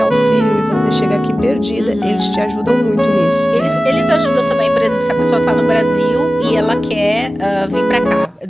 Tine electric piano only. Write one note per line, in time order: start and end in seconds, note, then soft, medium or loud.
0.00 0.12 F#3 medium
0.00 0.11 A3 medium
0.00 0.12 C#4 medium
0.00 0.12 E4 medium
0.00 0.13 F#4 medium
0.11 0.53 D#3 medium
0.11 0.53 A3 medium
0.11 0.54 B3 medium
0.11 0.54 C#4 medium
0.11 0.55 G#4 medium
0.73 1.37 D#3 medium
0.73 1.36 A3 medium
0.73 1.38 B3 medium
0.73 1.37 C#4 medium
0.73 1.38 A4 medium
1.37 2.39 F#3 medium
1.37 2.39 A3 medium
1.37 2.40 C#4 medium
1.37 2.40 E4 medium
1.37 2.41 G#4 medium
2.02 2.18 F#5 medium
2.20 2.33 G#5 medium
2.34 2.63 A5 medium
2.64 2.86 E3 medium
2.64 2.86 A3 medium
2.64 2.87 B3 medium
2.64 2.87 C#4 medium
2.64 2.87 G#4 medium
2.95 3.58 E3 medium
2.95 3.58 A3 medium
2.95 3.59 B3 medium
2.95 3.59 C#4 medium
2.95 3.59 G#4 medium
3.91 4.75 E3 medium
3.91 4.76 A3 medium
3.91 4.76 B3 medium
3.91 4.76 C#4 medium
3.91 4.77 G#4 medium
5.17 5.39 E3 medium
5.17 5.40 B3 medium
5.17 5.40 C#4 medium
5.17 5.40 D#4 medium
5.17 5.40 G#4 medium
5.49 6.12 E3 medium
5.49 6.12 B3 medium
5.49 6.12 C#4 medium
5.49 6.13 D#4 medium
5.49 6.13 G#4 medium
6.44 7.28 E3 medium
6.44 7.29 B3 medium
6.44 7.29 C#4 medium
6.44 7.29 D#4 medium
6.44 7.30 G#4 medium
7.70 7.92 F#3 medium
7.70 7.93 A3 medium
7.70 7.93 C#4 medium
7.70 7.94 E4 medium
7.70 7.94 G#4 medium
8.03 8.25 F#3 medium
8.03 8.25 A3 medium
8.03 8.25 C#4 medium
8.03 8.25 E4 medium
8.03 8.25 G#4 medium